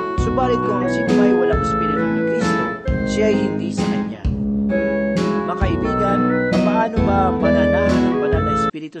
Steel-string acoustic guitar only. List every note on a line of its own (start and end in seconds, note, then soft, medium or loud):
0.62 0.84 F#3 soft
0.62 0.83 B3 soft
0.62 0.84 D#4 medium
1.08 1.28 F#3 medium
1.08 1.29 B3 medium
1.08 1.29 D#4 medium
1.98 2.18 A3 medium
1.98 2.19 C#4 soft
1.98 2.19 E4 medium
2.40 2.62 A3 medium
2.40 2.63 C#4 medium
2.40 2.63 E4 medium
3.32 3.53 G#3 medium
3.32 3.53 C4 soft
3.32 3.54 D#4 medium
3.77 3.99 G#3 medium
3.77 3.99 C4 medium
3.77 4.00 D#4 medium
4.69 4.91 G#3 soft
4.69 4.91 C#4 soft
4.69 4.91 E4 soft
5.16 5.37 G#3 medium
5.16 5.37 C#4 medium
5.16 5.38 E4 medium
6.08 6.28 F#3 medium
6.08 6.28 B3 soft
6.08 6.29 D#4 medium
6.52 6.73 F#3 medium
6.52 6.73 B3 medium
6.52 6.74 D#4 medium
6.96 7.33 A3 medium
6.96 7.33 B3 medium
6.96 7.34 E4 medium
7.40 7.62 G#3 medium
7.40 7.62 B3 soft
7.40 7.62 E4 medium
7.85 8.07 G#3 medium
7.85 8.07 B3 medium
7.85 8.08 E4 medium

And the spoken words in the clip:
subalit kung ang sino may walang Espiritu ni Kristo, siya ay hindi sa Kanya. Mga kaibigan, papaano ba mananahan ng banal na Espiritu